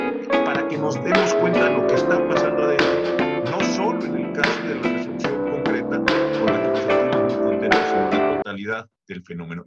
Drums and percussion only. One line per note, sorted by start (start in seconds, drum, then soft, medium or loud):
0.32 closed hi-hat medium
0.55 kick medium
0.72 closed hi-hat medium
1.15 finger snap medium
1.15 snare medium
1.15 closed hi-hat medium
1.54 closed hi-hat medium
1.96 closed hi-hat medium
2.37 kick medium
2.37 closed hi-hat medium
2.78 finger snap medium
2.78 snare loud
2.78 closed hi-hat medium
3.04 snare soft
3.19 kick medium
3.19 closed hi-hat medium
3.45 snare soft
3.60 kick medium
3.60 closed hi-hat medium
4.00 closed hi-hat medium
4.44 finger snap medium
4.44 snare loud
4.44 closed hi-hat medium
4.83 closed hi-hat medium
5.24 kick medium
5.24 closed hi-hat medium
5.66 kick medium
5.66 closed hi-hat medium
6.07 finger snap medium
6.07 snare loud
6.07 closed hi-hat medium
6.33 snare soft
6.48 kick medium
6.48 open hi-hat soft
6.74 snare soft
6.90 closed hi-hat medium
7.13 kick medium
7.29 closed hi-hat medium
7.72 finger snap medium
7.72 snare loud
7.72 closed hi-hat medium
8.11 closed hi-hat medium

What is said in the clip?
para que nos demos cuenta de lo que está pasando adentro, no solo en el caso de la resolución concreta, con la que nos sentimos muy contentos, sino la totalidad del fenómeno.